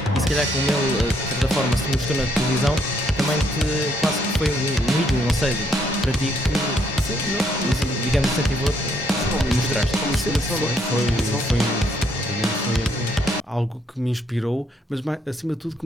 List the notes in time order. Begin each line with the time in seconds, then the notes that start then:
0.06 mid tom
0.16 floor tom
0.27 kick, crash
0.47 crash
0.69 snare, crash
0.89 crash
1.00 kick
1.10 kick, crash
1.31 crash
1.42 kick
1.51 snare, crash
1.72 kick, crash
1.93 kick, crash
2.14 crash
2.36 snare, crash
2.57 crash
2.67 kick
2.77 kick, crash
2.98 crash
3.09 kick
3.19 snare, crash
3.41 kick, crash
3.61 kick, crash
3.82 crash
4.03 snare, crash
4.24 crash
4.35 kick
4.46 kick, crash
4.67 crash
4.77 kick
4.88 snare, crash
5.09 kick, crash
5.30 kick, crash
5.51 crash
5.73 snare, crash
5.94 crash
6.04 kick
6.14 kick, crash
6.36 crash
6.45 kick
6.55 snare, crash
6.77 kick, crash
6.98 kick, crash
7.19 crash
7.40 snare, crash
7.61 crash
7.72 kick
7.82 kick, crash
8.03 crash
8.14 kick
8.24 snare, crash
8.45 kick, crash
8.66 kick, crash
8.88 crash
9.09 snare, crash
9.31 crash
9.41 kick
9.51 kick, crash
9.73 crash
9.83 kick
9.94 snare, crash
10.14 kick, crash
10.35 kick, crash
10.56 crash
10.77 snare, crash
10.98 crash
11.09 kick
11.19 kick, crash
11.40 crash
11.50 kick
11.60 snare, crash
11.81 kick, crash
12.01 kick, crash
12.23 crash
12.44 snare, crash
12.64 crash
12.76 kick
12.86 kick, crash
13.07 crash
13.17 kick
13.27 snare, crash